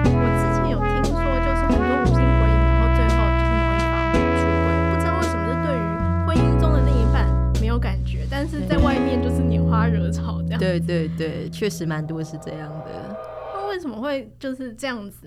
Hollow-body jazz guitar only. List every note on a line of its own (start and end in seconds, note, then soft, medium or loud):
0.05 1.68 B3 soft
0.05 1.71 C#4 soft
0.05 1.72 G#4 soft
1.70 4.13 B3 soft
1.70 4.14 C#4 soft
1.70 4.15 G#4 soft
4.14 8.71 E3 medium
4.14 6.34 B3 soft
4.14 6.37 C#4 soft
4.14 6.38 G#4 medium
6.36 8.78 B3 soft
6.36 8.80 C#4 soft
6.36 8.80 G#4 soft
8.72 12.89 E3 soft
8.82 12.99 B3 medium
8.90 13.07 C#4 medium
8.96 13.14 G#4 medium